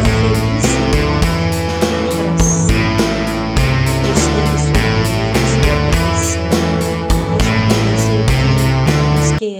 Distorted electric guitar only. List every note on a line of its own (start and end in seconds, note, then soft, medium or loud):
0.05 0.63 A2 medium
0.63 0.92 C3 medium
0.93 1.21 D3 medium
1.22 2.68 E3 medium
2.69 3.56 A2 medium
3.57 4.15 C3 loud
4.16 4.74 D3 medium
4.75 5.33 A2 medium
5.34 5.63 C3 loud
5.64 5.92 D3 medium
5.93 7.39 E3 loud
7.40 8.27 A2 medium
8.28 8.86 C3 loud
8.88 9.38 D3 medium